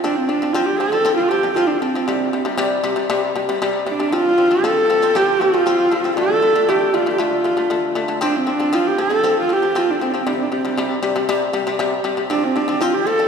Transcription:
0.04 shamisen F3 C4, horsehead fiddle D4
0.16 horsehead fiddle C4
0.28 shamisen F3 C4, horsehead fiddle D4
0.42 shamisen F3 C4
0.53 shamisen F3 C4, horsehead fiddle F4
0.66 horsehead fiddle G4
0.79 shamisen F3 C4, horsehead fiddle A4
0.92 shamisen F3 C4
1.05 shamisen F3 C4
1.16 horsehead fiddle F4
1.29 shamisen F3 C4, horsehead fiddle G4
1.43 shamisen F3 C4
1.53 shamisen F3 C4, horsehead fiddle F4 G4
1.67 horsehead fiddle D4
1.81 shamisen F3 C4, horsehead fiddle C4
1.95 shamisen F3 C4
2.08 shamisen C3 G3
2.33 shamisen C3 G3
2.45 shamisen C3 G3
2.57 shamisen C3 G3
2.84 shamisen C3 G3
2.96 shamisen C3 G3
3.10 shamisen C3 G3
3.36 shamisen C3 G3
3.49 shamisen C3 G3
3.62 shamisen C3 G3
3.86 shamisen C3 G3, horsehead fiddle D4
4.00 shamisen C3 G3
4.12 shamisen F3 C4, horsehead fiddle F4
4.38 shamisen F3 C4
4.51 shamisen F3 C4
4.64 shamisen F3 C4, horsehead fiddle A4
4.90 shamisen F3 C4
5.02 shamisen F3 C4
5.15 shamisen F3 C4, horsehead fiddle G4
5.41 shamisen F3 C4, horsehead fiddle F4
5.54 shamisen F3 C4
5.66 shamisen F3 C4
5.92 shamisen F3 C4
6.04 shamisen F3 C4
6.17 shamisen D3 A3, horsehead fiddle A4
6.42 shamisen D3 A3
6.55 shamisen D3 A3
6.68 shamisen D3 A3, horsehead fiddle G4
6.94 shamisen D3 A3, horsehead fiddle F4
7.06 shamisen D3 A3
7.12 horsehead fiddle G4
7.18 shamisen D3 A3, horsehead fiddle F4
7.44 shamisen D3 A3
7.57 shamisen D3 A3
7.70 shamisen D3 A3
7.95 shamisen D3 A3
8.08 shamisen D3 A3
8.21 shamisen F3 C4, horsehead fiddle D4
8.36 horsehead fiddle C4
8.47 shamisen F3 C4, horsehead fiddle D4
8.60 shamisen F3 C4
8.73 shamisen F3 C4, horsehead fiddle F4
8.87 horsehead fiddle G4
8.98 shamisen F3 C4, horsehead fiddle A4
9.10 shamisen F3 C4
9.24 shamisen F3 C4
9.40 horsehead fiddle F4
9.49 shamisen F3 C4, horsehead fiddle G4
9.62 shamisen F3 C4
9.75 shamisen F3 C4, horsehead fiddle F4
9.91 horsehead fiddle D4
10.01 shamisen F3 C4, horsehead fiddle C4
10.10 shamisen F3, horsehead fiddle D4
10.14 shamisen C4
10.19 horsehead fiddle C4
10.27 shamisen C3 G3, horsehead fiddle D4
10.34 horsehead fiddle C4
10.42 horsehead fiddle D4
10.50 shamisen C3 G3, horsehead fiddle C4
10.65 shamisen C3 G3
10.78 shamisen C3 G3
11.03 shamisen C3 G3
11.16 shamisen C3 G3
11.29 shamisen C3 G3
11.53 shamisen C3 G3
11.67 shamisen C3 G3
11.79 shamisen C3 G3
12.04 shamisen C3 G3
12.17 shamisen C3 G3
12.30 shamisen F3 C4, horsehead fiddle D4
12.44 horsehead fiddle C4
12.56 shamisen F3 C4, horsehead fiddle D4
12.68 shamisen F3 C4
12.81 shamisen F3 C4, horsehead fiddle F4
12.94 horsehead fiddle G4
13.07 shamisen F3 C4, horsehead fiddle A4
13.19 shamisen F3 C4

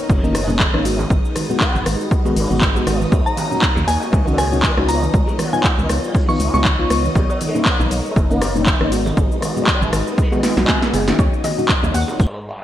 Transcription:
Already playing: analog synth pad B3 D#4 A#4 C#5, string machine D#4 D#5
0.10 fm bass F#1, kick, high bongo, shaker
0.23 fm electric piano A#3 C#4 D#4, high conga, shaker
0.35 cross-stick, open hi-hat, high bongo, shaker
0.48 fm electric piano A#3 C#4 D#4, low conga, shaker
0.60 kick, clap, high conga, shaker
0.74 fm bass G#1, fm electric piano A#3 C#4 D#4, cross-stick, high bongo
0.85 fm electric piano G#3 B3 F#4, analog synth pad G#3 F#4 B4, open hi-hat, shaker
0.99 high bongo, high conga, shaker
1.10 fm bass G#1, kick, shaker
1.25 shaker
1.35 cross-stick, open hi-hat, high bongo, high conga, shaker
1.49 fm electric piano G#3 B3 F#4, low conga, shaker
1.60 kick, clap, high bongo, shaker
1.75 fm bass G#1, high conga, low conga, shaker
1.86 fm bass G#1, cross-stick, open hi-hat, shaker
2.01 high bongo, shaker
2.11 kick, shaker
2.25 fm electric piano G#3 B3 F#4, high bongo, high conga, shaker
2.36 fm bass G#1, open hi-hat, shaker
2.50 fm bass G#1, fm electric piano G#3 B3 F#4, low conga, shaker
2.61 kick, clap, high bongo, high conga, shaker
2.75 fm electric piano G#3 B3 F#4, shaker
2.87 fm bass G#1, fm electric piano G#3 B3 F#4, cross-stick, open hi-hat, high bongo, shaker
3.01 high conga, shaker
3.12 fm bass D#2, analog synth pad A#3 C#5, kick, high bongo, shaker
3.26 synth bell A#5, shaker
3.37 open hi-hat, high bongo, high conga, shaker
3.51 fm electric piano C#4 D#4 F#4, low conga, shaker
3.62 kick, clap, shaker
3.76 fm bass D#2, high bongo, high conga, low conga, shaker
3.88 fm bass D#2, synth bell G#5, open hi-hat, shaker
4.02 high bongo, shaker
4.13 fm bass C#2, kick, shaker
4.27 fm electric piano C#4 D#4 F#4, high conga, shaker
4.38 synth bell G#5, cross-stick, open hi-hat, high bongo, shaker
4.52 fm electric piano C#4 D#4 F#4, low conga, shaker
4.63 kick, clap, high bongo, high conga, shaker
4.77 fm bass C#2, fm electric piano C#4 D#4 F#4, cross-stick
4.88 fm electric piano B3 D#4 F4, analog synth pad B3 F4 C#5, synth bell A#5, open hi-hat, shaker
5.02 high bongo, high conga, shaker
5.14 fm bass C#2, kick, shaker
5.27 high bongo, shaker
5.38 cross-stick, open hi-hat, high conga, shaker
5.53 fm electric piano B3 D#4 F4, synth bell G#5, low conga, shaker
5.64 kick, clap, high bongo, shaker
5.78 fm bass C#2, high conga, low conga, shaker
5.89 fm bass C#2, cross-stick, open hi-hat, high bongo, shaker
6.04 shaker
6.15 kick, shaker
6.28 fm electric piano B3 D#4 F4, synth bell C#6, high bongo, high conga, shaker
6.40 fm bass C#2, open hi-hat, shaker
6.53 fm bass C#2, fm electric piano B3 D#4 F4, synth bell C#6, high bongo, low conga, shaker
6.65 kick, clap, high conga, shaker
6.79 fm electric piano B3 D#4 F4
6.90 fm bass C#2, fm electric piano B3 D#4 F4, cross-stick, open hi-hat, high bongo, shaker
7.05 high conga, shaker
7.15 fm bass B1, analog synth pad D#4 A#4, kick, high bongo, shaker
7.30 shaker
7.41 open hi-hat, high conga, shaker
7.54 fm electric piano A#3 C#4 D#4, high bongo, low conga, shaker
7.65 kick, clap, shaker
7.79 fm bass B1, high bongo, high conga, low conga, shaker
7.91 fm bass B1, open hi-hat, shaker
8.06 shaker
8.16 fm bass F#1, kick, high bongo, shaker
8.30 fm electric piano A#3 C#4 D#4, high conga, shaker
8.42 cross-stick, open hi-hat, high bongo, shaker
8.55 fm electric piano A#3 C#4 D#4, low conga, shaker
8.66 kick, clap, high conga, shaker
8.80 fm bass G#1, fm electric piano A#3 C#4 D#4, cross-stick, high bongo
8.92 fm electric piano G#3 B3 F#4, analog synth pad G#3 F#4 B4, open hi-hat, shaker
9.06 high bongo, high conga, shaker
9.17 fm bass G#1, kick, shaker
9.32 shaker
9.42 cross-stick, open hi-hat, high bongo, high conga, shaker
9.56 fm electric piano G#3 B3 F#4, low conga, shaker
9.67 kick, clap, high bongo, shaker
9.81 fm bass G#1, high conga, low conga, shaker
9.93 fm bass G#1, cross-stick, open hi-hat, shaker
10.07 high bongo, shaker
10.18 kick, shaker
10.32 fm electric piano G#3 B3 F#4, high bongo, high conga, shaker
10.43 fm electric piano G#3 B3 F4, snare, open hi-hat, shaker
10.57 fm bass B1, fm electric piano G#3 B3 F#4, snare, low conga, shaker
10.68 kick, snare, clap, high bongo, high conga, shaker
10.82 fm electric piano G#3 B3 A#4, snare, shaker
10.93 fm bass F#1, fm electric piano G#3 B3 G#4, open hi-hat, high bongo, shaker
11.07 fm electric piano C#4 D#4 F#4, snare, high conga, shaker
11.19 fm bass D#2, analog synth pad A#3 C#5, string machine D#4 D#5, synth pluck C#5, kick, high bongo, shaker
11.33 shaker
11.44 synth pluck D#5, open hi-hat, high bongo, high conga, shaker
11.58 fm electric piano C#4 D#4 F#4, low conga, shaker
11.69 kick, clap, shaker
11.83 fm bass D#2, high bongo, high conga, low conga, shaker
11.94 fm bass D#2, synth pluck F#5, open hi-hat, shaker
12.08 high bongo, shaker
12.20 fm bass C#2, kick, shaker

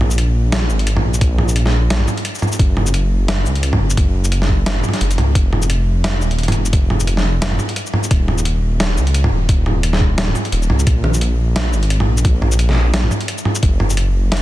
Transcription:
Already playing: detuned saw bass A#1
0.01 mid tom
0.10 shaker
0.18 closed hi-hat
0.52 snare, closed hi-hat
0.70 detuned saw bass G#1, shaker
0.79 closed hi-hat
0.87 closed hi-hat
0.97 mid tom
1.04 detuned saw bass A#1
1.14 shaker
1.21 detuned saw bass A#1, kick, closed hi-hat
1.38 mid tom
1.48 shaker
1.56 closed hi-hat
1.66 snare
1.90 snare, closed hi-hat
2.00 mid tom
2.08 mid tom, shaker
2.18 closed hi-hat
2.25 closed hi-hat
2.35 shaker
2.39 mid tom, shaker
2.42 shaker
2.47 shaker
2.52 shaker
2.59 detuned saw bass F#1, kick, closed hi-hat
2.77 mid tom
2.86 shaker
2.94 closed hi-hat
3.28 snare, closed hi-hat
3.46 detuned saw bass C#2, shaker
3.55 closed hi-hat
3.63 closed hi-hat
3.73 mid tom
3.80 detuned saw bass F#1
3.90 shaker
3.97 detuned saw bass F#1, kick, closed hi-hat
4.24 shaker
4.32 closed hi-hat
4.42 snare
4.49 kick
4.66 snare, closed hi-hat
4.76 mid tom
4.80 mid tom
4.84 mid tom, shaker
4.89 mid tom
4.94 snare, closed hi-hat
5.01 detuned saw bass F#1, closed hi-hat
5.11 closed hi-hat, shaker
5.18 detuned saw bass C#2, closed hi-hat, mid tom
5.35 detuned saw bass F1, kick, closed hi-hat
5.53 mid tom
5.62 shaker
5.70 closed hi-hat
6.04 snare, closed hi-hat
6.21 detuned saw bass D#1, shaker
6.31 closed hi-hat
6.39 closed hi-hat
6.43 closed hi-hat
6.48 closed hi-hat, mid tom
6.52 detuned saw bass F1, closed hi-hat
6.65 shaker
6.73 detuned saw bass F1, kick, closed hi-hat
6.90 mid tom
7.00 shaker
7.07 closed hi-hat
7.17 snare
7.42 snare, closed hi-hat
7.52 mid tom
7.59 mid tom, shaker
7.69 closed hi-hat
7.76 closed hi-hat
7.86 shaker
7.94 mid tom
8.03 shaker
8.11 detuned saw bass D#1, kick, closed hi-hat
8.28 mid tom
8.38 shaker
8.45 closed hi-hat
8.80 snare, closed hi-hat
8.97 detuned saw bass C#2, shaker
9.07 closed hi-hat
9.14 closed hi-hat
9.24 mid tom
9.32 detuned saw bass D#1
9.49 detuned saw bass D#1, kick, closed hi-hat
9.66 mid tom
9.83 closed hi-hat
9.93 snare
10.01 kick
10.18 snare, closed hi-hat
10.28 mid tom
10.35 mid tom, shaker
10.45 closed hi-hat
10.52 detuned saw bass D#1, closed hi-hat
10.62 shaker
10.70 detuned saw bass C#2, mid tom
10.79 shaker
10.87 detuned saw bass A#1, kick, closed hi-hat
11.04 mid tom
11.14 shaker
11.21 closed hi-hat
11.56 snare, closed hi-hat
11.73 detuned saw bass G#1, shaker
11.83 closed hi-hat
11.90 closed hi-hat
12.00 mid tom
12.08 detuned saw bass A#1
12.17 shaker
12.25 detuned saw bass A#1, kick, closed hi-hat
12.42 mid tom
12.52 shaker
12.59 closed hi-hat
12.69 snare
12.94 snare, closed hi-hat
13.03 mid tom
13.11 mid tom, shaker
13.21 closed hi-hat
13.28 closed hi-hat
13.38 shaker
13.45 mid tom
13.55 shaker
13.63 detuned saw bass F#1, kick, closed hi-hat
13.80 mid tom
13.90 shaker
13.97 closed hi-hat
14.32 snare, closed hi-hat
14.37 closed hi-hat

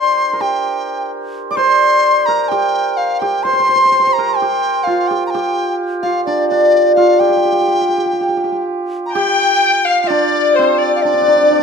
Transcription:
Already playing: hammered dulcimer D4 G4 A#4 C5 D5, dizi C6
0.33 hammered dulcimer A#4
0.40 hammered dulcimer G4, dizi G5
1.51 hammered dulcimer D5, dizi D6
1.56 hammered dulcimer C5, dizi C6
2.26 hammered dulcimer A#4, dizi A#5
2.44 dizi A#5
2.49 hammered dulcimer G4, dizi G5
2.97 dizi F5
3.20 hammered dulcimer G4, dizi G5
3.43 hammered dulcimer C5, dizi C6
3.53 hammered dulcimer C5
3.60 hammered dulcimer C5
3.69 hammered dulcimer C5
3.76 hammered dulcimer C5
3.85 hammered dulcimer C5
3.92 hammered dulcimer C5
3.99 hammered dulcimer C5
4.07 hammered dulcimer C5
4.13 dizi A#5
4.18 hammered dulcimer A#4
4.37 dizi G5
4.42 hammered dulcimer G4
4.84 hammered dulcimer F4, dizi F5
5.08 hammered dulcimer G4, dizi G5
5.27 dizi A#5
5.31 hammered dulcimer G4, dizi G5
6.02 hammered dulcimer F4, dizi F5
6.26 hammered dulcimer D4, dizi D5
6.49 hammered dulcimer D4, dizi D5
6.95 hammered dulcimer F4, dizi F5
7.20 hammered dulcimer G4, dizi G5
7.29 hammered dulcimer G4
7.37 hammered dulcimer G4
7.45 hammered dulcimer G4
7.52 hammered dulcimer G4
7.61 hammered dulcimer G4
7.68 hammered dulcimer G4
7.74 hammered dulcimer G4
7.81 hammered dulcimer G4
7.89 hammered dulcimer G4
7.98 hammered dulcimer G4
8.06 hammered dulcimer G4
8.13 hammered dulcimer G4
8.21 hammered dulcimer G4
8.29 hammered dulcimer G4
8.37 hammered dulcimer G4
8.44 hammered dulcimer G4
8.52 hammered dulcimer G4
9.06 dizi A#5
9.12 hammered dulcimer G4, erhu G5, dizi G5
9.85 dizi F5, erhu F5
10.02 hammered dulcimer F4, erhu F5
10.07 hammered dulcimer D4, dizi D5, erhu D5
10.54 dizi C5, erhu C5
10.59 hammered dulcimer C4
10.78 erhu D5, dizi D5
10.95 dizi F5
11.03 hammered dulcimer D4, dizi D5, erhu D5
11.14 hammered dulcimer D4
11.21 hammered dulcimer D4
11.28 hammered dulcimer D4
11.36 hammered dulcimer D4
11.43 hammered dulcimer D4
11.51 hammered dulcimer D4
11.59 hammered dulcimer D4

